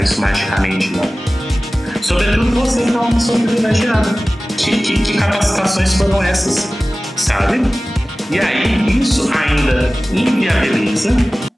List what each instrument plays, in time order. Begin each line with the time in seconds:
Already playing: string section C3 F3 G#3 D#4
0.01 808-style bass A#1, snare, tambourine
0.11 snare, clap, closed hi-hat, tambourine
0.25 808-style bass F1, snare, tambourine
0.34 overdriven electric guitar A#3, closed hi-hat, open hi-hat, tambourine
0.48 tambourine, low conga
0.57 string section C3 G3 A#3, overdriven electric guitar C3, kick, closed hi-hat, tambourine
0.71 overdriven electric guitar D#3, tambourine
0.80 snare, closed hi-hat, open hi-hat, tambourine
0.94 tine electric piano C4 D#4 A#4, open hi-hat, tambourine, low conga
1.04 overdriven electric guitar D#3, tine electric piano C4 D#4 G4, snare, clap, closed hi-hat, tambourine
1.17 overdriven electric guitar F3
1.27 808-style bass C2, tine electric piano C4 D#4 A#4, closed hi-hat, open hi-hat, tambourine, low conga
1.40 overdriven electric guitar D#3, tambourine, high conga
1.50 808-style bass G1, overdriven electric guitar A#2, closed hi-hat, tambourine
1.63 overdriven electric guitar D#3, closed hi-hat, tambourine
1.73 tine electric piano C4 D#4 A#4, kick, closed hi-hat, open hi-hat, tambourine
1.86 snare, tambourine
1.96 snare, clap, closed hi-hat, tambourine
2.09 808-style bass G1, closed hi-hat, tambourine
2.19 overdriven electric guitar F3, closed hi-hat, open hi-hat, tambourine
2.32 kick, tambourine, high conga, low conga
2.42 overdriven electric guitar C3, kick, open hi-hat, tambourine
2.55 overdriven electric guitar D#3, tambourine
2.65 closed hi-hat, open hi-hat, tambourine
2.78 tine electric piano C4 D#4 A#4, open hi-hat, tambourine, low conga
2.88 overdriven electric guitar D#3, tine electric piano C4 D#4 A#4, snare, clap, closed hi-hat, tambourine
3.01 overdriven electric guitar F3, snare
3.11 808-style bass C2, tine electric piano C4 D#4 C5, kick, closed hi-hat, open hi-hat, tambourine, low conga
3.25 overdriven electric guitar D#3, tambourine, high conga
3.34 overdriven electric guitar A#2, snare, closed hi-hat, tambourine
3.47 overdriven electric guitar D#3, snare, closed hi-hat, tambourine
3.57 snare, closed hi-hat, open hi-hat, tambourine
3.71 808-style bass F2, overdriven electric guitar G3, tambourine
3.81 overdriven electric guitar D#3, clap, closed hi-hat, tambourine
3.94 808-style bass C2, overdriven electric guitar A#3, tine electric piano C4 D#4 G4, tambourine
4.03 overdriven electric guitar A#3, closed hi-hat, open hi-hat, tambourine
4.17 overdriven electric guitar D#3, closed hi-hat, tambourine, low conga
4.26 string section F3 G#3, overdriven electric guitar F3, kick, closed hi-hat, tambourine
4.40 overdriven electric guitar G#3, tambourine
4.49 snare, closed hi-hat, open hi-hat, tambourine
4.63 tine electric piano D#4 F4 G#4, open hi-hat, tambourine, low conga
4.73 overdriven electric guitar G#3, tine electric piano D#4 F4 G4, snare, clap, closed hi-hat, tambourine
4.86 overdriven electric guitar A#3
4.96 808-style bass F1, tine electric piano D#4 F4 G#4, closed hi-hat, open hi-hat, tambourine, low conga
5.09 overdriven electric guitar G#3, tambourine, high conga
5.19 808-style bass F2, overdriven electric guitar D#3, closed hi-hat, tambourine
5.32 overdriven electric guitar G#3, closed hi-hat, tambourine
5.42 tine electric piano D#4 F4 G#4, kick, closed hi-hat, open hi-hat, tambourine
5.55 snare, tambourine
5.65 snare, clap, closed hi-hat, tambourine
5.78 808-style bass C2, closed hi-hat, tambourine
5.88 overdriven electric guitar A#3, closed hi-hat, open hi-hat, tambourine
6.02 kick, tambourine, high conga, low conga
6.11 overdriven electric guitar F3, kick, open hi-hat, tambourine
6.25 overdriven electric guitar G#3, tambourine
6.34 closed hi-hat, open hi-hat, tambourine
6.48 tine electric piano D#4 F4 G#4, open hi-hat, tambourine, low conga
6.57 overdriven electric guitar G#3, tine electric piano D#4 F4 G#4, snare, clap, closed hi-hat, tambourine
6.71 overdriven electric guitar A#3, snare
6.80 808-style bass F1, tine electric piano D#4 F4 A#4, open hi-hat, tambourine, low conga
6.94 overdriven electric guitar G#3, tambourine
7.04 overdriven electric guitar D#3, closed hi-hat, tambourine
7.17 overdriven electric guitar G#3, tambourine
7.26 kick, closed hi-hat, open hi-hat, tambourine
7.40 808-style bass A#1, snare, tambourine
7.49 snare, clap, closed hi-hat, tambourine
7.63 808-style bass F1, snare, tambourine
7.73 overdriven electric guitar A#3, closed hi-hat, open hi-hat, tambourine
7.86 tambourine, low conga
7.96 string section C3 G3 A#3 D#4, overdriven electric guitar C3, kick, closed hi-hat, tambourine
8.09 overdriven electric guitar D#3, tambourine
8.19 snare, closed hi-hat, open hi-hat, tambourine
8.32 tine electric piano C4 D#4 A#4, open hi-hat, tambourine, low conga
8.42 overdriven electric guitar D#3, tine electric piano G4, snare, clap, closed hi-hat, tambourine
8.56 overdriven electric guitar F3
8.65 808-style bass C2, tine electric piano C4 D#4 A#4, snare, closed hi-hat, open hi-hat, tambourine, low conga
8.78 overdriven electric guitar D#3, tambourine, high conga
8.88 808-style bass G1, overdriven electric guitar A#2, snare, closed hi-hat, tambourine
9.01 overdriven electric guitar D#3, closed hi-hat, tambourine
9.11 tine electric piano C4 D#4 A#4, kick, closed hi-hat, open hi-hat, tambourine
9.24 snare, tambourine
9.34 snare, clap, closed hi-hat, tambourine
9.48 808-style bass G1, closed hi-hat, tambourine
9.57 overdriven electric guitar F3, closed hi-hat, open hi-hat, tambourine
9.70 kick, tambourine, high conga, low conga
9.80 overdriven electric guitar C3, kick, open hi-hat, tambourine
9.94 overdriven electric guitar D#3, tambourine
10.04 closed hi-hat, open hi-hat, tambourine
10.17 tine electric piano C4 D#4 A#4, open hi-hat, tambourine, low conga
10.27 overdriven electric guitar D#3, tine electric piano C4 D#4 A#4, snare, clap, closed hi-hat, tambourine
10.40 overdriven electric guitar F3, snare, tambourine
10.49 808-style bass C2, tine electric piano C4 D#4 C5, closed hi-hat, open hi-hat, tambourine, low conga
10.63 overdriven electric guitar D#3, snare, closed hi-hat, tambourine, high conga
10.73 overdriven electric guitar A#2, snare, closed hi-hat, tambourine
10.86 overdriven electric guitar D#3, snare, closed hi-hat, tambourine
10.96 snare, closed hi-hat, open hi-hat, tambourine
11.09 808-style bass G1, snare, tambourine
11.18 kick, clap, closed hi-hat, tambourine
11.32 tine electric piano C4 D#4 G4, snare, closed hi-hat, tambourine
11.42 overdriven electric guitar F3, snare, open hi-hat, tambourine, high conga